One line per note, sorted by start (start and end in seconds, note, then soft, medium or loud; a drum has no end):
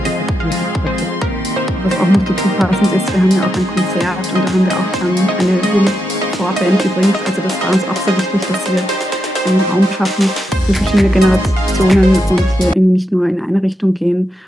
0.00 1.18 G#4 medium
0.00 1.18 F5 medium
0.00 4.90 C6 medium
0.00 riser medium
0.05 0.21 F2 loud
0.05 0.18 F3 medium
0.05 0.18 G#3 medium
0.05 0.37 G#3 medium
0.05 0.37 C4 medium
0.05 0.18 C4 medium
0.05 0.37 F4 medium
0.05 0.37 G#4 medium
0.05 0.19 G#4 medium
0.05 0.37 D#5 loud
0.05 open hi-hat loud
0.28 kick loud
0.40 0.84 G#3 medium
0.40 0.84 C4 medium
0.40 0.84 F4 medium
0.40 0.84 G#4 medium
0.40 0.84 F5 medium
0.51 0.67 F2 medium
0.51 0.65 F3 medium
0.51 0.65 G#3 medium
0.51 0.65 C4 medium
0.51 0.65 G#4 medium
0.51 open hi-hat loud
0.75 kick loud
0.86 1.18 F3 loud
0.86 1.19 G#3 medium
0.86 0.99 G#3 medium
0.86 0.99 C4 medium
0.86 1.19 C4 medium
0.86 0.99 F4 medium
0.86 0.99 G#4 medium
0.86 1.19 G#4 loud
0.86 0.99 C5 medium
0.86 0.99 C5 loud
0.98 1.14 F2 loud
0.98 open hi-hat loud
1.21 1.53 D#3 medium
1.21 1.34 A#3 medium
1.21 1.54 A#3 medium
1.21 1.34 C4 medium
1.21 1.54 C4 medium
1.21 1.34 D#4 medium
1.21 1.34 G4 medium
1.21 1.54 G4 medium
1.21 1.34 A#4 loud
1.21 3.06 A#4 medium
1.21 4.90 D#5 medium
1.21 kick loud
1.45 1.60 C2 loud
1.45 open hi-hat loud
1.56 1.77 D#3 medium
1.56 1.77 A#3 medium
1.56 1.88 A#3 medium
1.56 1.89 C4 medium
1.56 1.77 C4 medium
1.56 1.88 D#4 medium
1.56 1.88 G4 medium
1.56 1.78 A#4 medium
1.56 1.88 C5 medium
1.56 1.89 C5 medium
1.68 kick loud
1.91 2.07 C2 loud
1.91 2.04 D#3 medium
1.91 2.04 A#3 medium
1.91 2.23 A#3 loud
1.91 2.23 C4 medium
1.91 2.04 C4 medium
1.91 2.23 D#4 medium
1.91 2.23 G4 medium
1.91 2.05 G4 loud
1.91 2.23 C5 loud
1.91 open hi-hat medium
2.15 kick loud
2.26 2.35 A#3 medium
2.26 2.35 C4 medium
2.26 2.35 D#4 medium
2.26 2.35 G4 medium
2.26 2.35 D#5 medium
2.37 2.53 C2 medium
2.37 2.51 D#3 medium
2.37 2.51 A#3 medium
2.37 2.70 A#3 medium
2.37 2.70 C4 medium
2.37 2.51 C4 medium
2.37 2.70 D#4 medium
2.37 2.70 G4 medium
2.37 2.51 G4 loud
2.37 2.70 A#4 medium
2.37 open hi-hat loud
2.61 kick loud
2.72 3.04 D#3 loud
2.72 2.86 A#3 medium
2.72 3.05 A#3 medium
2.72 2.86 C4 medium
2.72 3.05 C4 medium
2.72 2.86 D#4 medium
2.72 2.86 G4 medium
2.72 3.05 G4 loud
2.72 2.86 A#4 loud
2.84 3.00 C2 medium
2.84 open hi-hat loud
3.07 3.39 D#3 medium
3.07 3.40 G#3 medium
3.07 3.20 G#3 medium
3.07 3.20 C4 medium
3.07 3.40 C4 medium
3.07 3.20 D#4 medium
3.07 3.20 G#4 medium
3.07 8.62 G#4 medium
3.07 3.40 G#4 medium
3.07 3.20 C5 loud
3.07 kick loud
3.07 snare soft
3.31 3.46 G#1 loud
3.31 open hi-hat loud
3.42 3.63 D#3 medium
3.42 3.75 G#3 medium
3.42 3.63 G#3 medium
3.42 3.75 C4 medium
3.42 3.64 C4 medium
3.42 3.75 D#4 medium
3.42 3.75 G#4 medium
3.42 3.64 A#4 medium
3.42 3.75 D#5 medium
3.54 kick loud
3.54 snare soft
3.77 3.93 G#1 loud
3.77 3.90 D#3 medium
3.77 3.90 G#3 medium
3.77 3.99 G#3 medium
3.77 3.99 C4 medium
3.77 3.91 C4 medium
3.77 3.99 D#4 medium
3.77 3.99 G#4 medium
3.77 3.91 G#4 medium
3.77 3.99 D#5 loud
3.77 open hi-hat medium
4.00 4.32 D#3 medium
4.00 4.33 G#3 medium
4.00 4.33 C4 medium
4.00 4.33 G#4 medium
4.00 4.13 C5 loud
4.00 kick loud
4.00 snare medium
4.24 4.39 G#1 loud
4.24 open hi-hat loud
4.35 4.56 D#3 medium
4.35 4.68 G#3 medium
4.35 4.56 G#3 medium
4.35 4.68 C4 medium
4.35 4.57 C4 medium
4.35 4.68 D#4 medium
4.35 4.68 G#4 medium
4.35 4.57 A#4 medium
4.35 4.68 D#5 medium
4.47 kick loud
4.47 snare medium
4.70 4.86 G#1 loud
4.70 4.83 D#3 medium
4.70 4.92 G#3 medium
4.70 4.83 G#3 medium
4.70 4.92 C4 medium
4.70 4.84 C4 medium
4.70 4.92 D#4 medium
4.70 4.92 G#4 medium
4.70 4.84 G#4 medium
4.70 4.92 D#5 loud
4.70 open hi-hat medium
4.93 5.25 D#3 medium
4.93 5.26 G#3 medium
4.93 5.06 C4 medium
4.93 5.26 C4 medium
4.93 5.06 D#4 medium
4.93 5.26 G#4 medium
4.93 5.06 C5 loud
4.93 8.62 F5 medium
4.93 6.78 C#6 medium
4.93 kick loud
4.93 snare medium
5.17 5.32 C#2 loud
5.17 open hi-hat loud
5.28 5.49 D#3 medium
5.28 5.61 G#3 medium
5.28 5.49 G#3 medium
5.28 5.61 C4 medium
5.28 5.50 C4 medium
5.28 5.61 D#4 medium
5.28 5.61 G#4 medium
5.28 5.50 A#4 medium
5.28 5.61 D#5 medium
5.40 kick loud
5.40 snare medium
5.63 5.79 C#2 loud
5.63 5.76 D#3 medium
5.63 5.85 G#3 medium
5.63 5.76 G#3 medium
5.63 5.85 C4 medium
5.63 5.77 C4 medium
5.63 5.85 D#4 medium
5.63 5.85 G#4 medium
5.63 5.77 G#4 medium
5.63 5.85 D#5 loud
5.63 open hi-hat medium
5.86 6.18 D#3 medium
5.86 6.19 G#3 medium
5.86 5.99 G#3 medium
5.86 5.99 C4 medium
5.86 6.19 C4 medium
5.86 5.99 D#4 medium
5.86 6.00 G#4 medium
5.86 6.19 G#4 medium
5.86 6.00 C5 loud
5.86 kick loud
5.86 snare medium
6.10 6.25 C#2 medium
6.10 open hi-hat loud
6.21 6.42 D#3 medium
6.21 6.42 G#3 medium
6.21 6.54 G#3 medium
6.21 6.54 C4 medium
6.21 6.43 C4 medium
6.21 6.54 D#4 medium
6.21 6.54 G#4 medium
6.21 6.43 A#4 medium
6.21 6.54 D#5 medium
6.33 kick loud
6.33 snare medium
6.56 6.72 C#2 loud
6.56 6.69 D#3 medium
6.56 6.69 G#3 medium
6.56 6.78 G#3 medium
6.56 6.78 C4 medium
6.56 6.70 C4 medium
6.56 6.78 D#4 medium
6.56 6.78 G#4 medium
6.56 6.70 G#4 medium
6.56 6.78 D#5 loud
6.56 open hi-hat medium
6.79 7.11 D#3 medium
6.79 7.12 G#3 medium
6.79 6.93 G#3 loud
6.79 6.93 C4 medium
6.79 7.12 C4 medium
6.79 6.93 D#4 medium
6.79 7.12 G#4 medium
6.79 6.93 C5 loud
6.79 9.56 C6 loud
6.79 kick loud
6.79 snare medium
7.03 7.18 F2 loud
7.03 snare medium
7.03 open hi-hat loud
7.14 7.24 D#3 medium
7.14 7.24 G#3 medium
7.14 7.24 C4 medium
7.14 7.24 D#4 medium
7.14 7.24 G#4 medium
7.14 7.25 A#4 medium
7.14 7.24 D#5 medium
7.26 7.58 D#3 medium
7.26 7.58 G#3 medium
7.26 7.39 G#3 loud
7.26 7.39 C4 medium
7.26 7.58 C4 medium
7.26 7.39 D#4 medium
7.26 7.39 G#4 medium
7.26 7.59 G#4 medium
7.26 7.39 C5 loud
7.26 kick loud
7.26 snare medium
7.49 7.65 F2 loud
7.49 snare medium
7.49 open hi-hat medium
7.60 7.71 D#3 medium
7.60 7.71 G#3 medium
7.60 7.71 C4 medium
7.60 7.71 D#4 medium
7.60 7.71 G#4 medium
7.60 7.71 A#4 loud
7.60 7.71 D#5 medium
7.72 8.04 D#3 medium
7.72 7.86 G#3 loud
7.72 8.05 G#3 medium
7.72 7.86 C4 medium
7.72 8.05 C4 medium
7.72 7.86 D#4 medium
7.72 7.86 G#4 medium
7.72 8.05 G#4 medium
7.72 7.86 C5 loud
7.72 kick loud
7.72 snare medium
7.96 8.11 F2 medium
7.96 snare medium
7.96 open hi-hat loud
8.07 8.17 D#3 medium
8.07 8.17 G#3 medium
8.07 8.17 C4 medium
8.07 8.17 D#4 medium
8.07 8.17 G#4 medium
8.07 8.18 A#4 medium
8.07 8.17 D#5 medium
8.19 8.51 D#3 medium
8.19 8.51 G#3 medium
8.19 8.32 G#3 loud
8.19 8.32 C4 medium
8.19 8.51 C4 medium
8.19 8.32 D#4 medium
8.19 8.52 G#4 medium
8.19 8.32 C5 loud
8.19 kick loud
8.19 snare medium
8.42 8.58 F2 loud
8.42 snare medium
8.42 open hi-hat medium
8.53 8.64 D#3 medium
8.53 8.64 G#3 medium
8.53 8.64 C4 medium
8.53 8.64 D#4 medium
8.53 8.64 G#4 medium
8.53 8.64 A#4 medium
8.53 8.64 D#5 medium
8.65 8.87 D#3 medium
8.65 8.79 G3 loud
8.65 8.87 G3 medium
8.65 8.79 C4 medium
8.65 8.87 C4 medium
8.65 8.79 D#4 medium
8.65 8.87 G4 medium
8.65 9.58 A#4 medium
8.65 8.79 C5 loud
8.65 9.58 D#5 medium
8.65 kick loud
8.65 snare medium
8.77 snare medium
8.88 9.04 C2 loud
8.88 9.10 D#3 medium
8.88 9.02 G3 loud
8.88 9.10 G3 medium
8.88 9.10 C4 medium
8.88 9.02 C4 medium
8.88 9.02 D#4 medium
8.88 9.02 G4 medium
8.88 9.11 G4 medium
8.88 9.02 C5 loud
8.88 snare medium
8.88 open hi-hat loud
9.01 snare medium
9.12 9.33 D#3 medium
9.12 9.34 G3 medium
9.12 9.25 G3 loud
9.12 9.25 C4 medium
9.12 9.34 C4 medium
9.12 9.25 D#4 medium
9.12 9.25 G4 loud
9.12 9.34 G4 medium
9.12 9.25 C5 loud
9.12 kick loud
9.12 snare loud
9.24 snare medium
9.35 9.51 C2 loud
9.35 9.57 D#3 medium
9.35 9.48 G3 loud
9.35 9.57 G3 medium
9.35 9.57 C4 medium
9.35 9.48 C4 medium
9.35 9.48 D#4 medium
9.35 9.48 G4 medium
9.35 9.57 G4 medium
9.35 9.48 C5 loud
9.35 snare loud
9.35 open hi-hat medium
9.47 snare medium
9.59 9.72 G3 loud
9.59 9.72 C4 medium
9.59 9.72 D#4 medium
9.59 9.72 G4 medium
9.59 9.72 C5 loud
9.82 9.95 G3 loud
9.82 9.95 C4 medium
9.82 9.95 D#4 medium
9.82 9.95 G4 medium
9.82 9.95 C5 loud
10.05 10.18 G3 loud
10.05 10.18 C4 loud
10.05 10.18 D#4 loud
10.05 10.18 G4 loud
10.05 10.18 C5 loud
10.05 snare medium
10.21 snare medium
10.28 10.41 G3 loud
10.28 10.41 C4 loud
10.28 10.41 D#4 medium
10.28 10.41 G4 medium
10.28 10.41 C5 loud
10.36 snare loud
10.52 10.65 G#3 medium
10.52 10.65 C4 medium
10.52 10.65 D#4 medium
10.52 12.73 G#4 medium
10.52 10.65 G#4 medium
10.52 10.65 C5 loud
10.52 12.36 D#5 medium
10.52 12.36 C6 medium
10.52 kick loud
10.52 crash loud
10.52 ride medium
10.52 sub drop medium
10.52 shaker soft
10.75 10.90 G#1 loud
10.75 clap medium
10.75 open hi-hat loud
10.75 shaker medium
10.87 11.19 G#3 medium
10.87 11.19 C4 medium
10.87 11.19 D#4 medium
10.87 11.19 G#4 medium
10.87 11.19 D#5 medium
10.87 shaker soft
10.98 kick loud
10.98 clap loud
10.98 ride medium
10.98 shaker soft
11.21 11.37 G#1 loud
11.21 11.54 G#3 loud
11.21 11.54 C4 medium
11.21 11.54 D#4 medium
11.21 11.54 G#4 medium
11.21 11.54 D#5 loud
11.21 open hi-hat loud
11.21 shaker medium
11.34 shaker soft
11.45 kick loud
11.45 ride medium
11.45 shaker soft
11.56 12.00 G#3 medium
11.56 12.00 C4 medium
11.56 12.00 D#4 medium
11.56 12.00 G#4 medium
11.56 12.00 F5 medium
11.68 11.83 G#1 medium
11.68 open hi-hat loud
11.68 shaker medium
11.80 shaker soft
11.91 kick loud
11.91 clap loud
11.91 ride medium
11.91 shaker soft
12.03 12.16 G#3 medium
12.03 12.16 C4 medium
12.03 12.16 D#4 medium
12.03 12.16 G#4 medium
12.03 12.16 C5 medium
12.03 12.16 C5 loud
12.15 12.30 G#1 loud
12.15 open hi-hat loud
12.15 shaker medium
12.27 shaker soft
12.38 12.51 G#3 loud
12.38 12.51 C#4 medium
12.38 12.51 F4 medium
12.38 12.51 G#4 medium
12.38 12.51 C#5 loud
12.38 12.73 F5 medium
12.38 12.73 C#6 medium
12.38 kick loud
12.38 ride medium
12.38 shaker soft
12.61 12.73 C#2 loud
12.61 open hi-hat loud
12.61 shaker medium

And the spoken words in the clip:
das hat Yuki kuratiert. Was auch noch dazu passend ist, wir haben ja auch ein Konzert und da haben wir auch ähm, eine junge Vorband übrigens. Also das war uns auch so wichtig, dass wir einen Raum schaffen für verschiedene Generationen und hier irgendwie nicht nur in eine Richtung gehen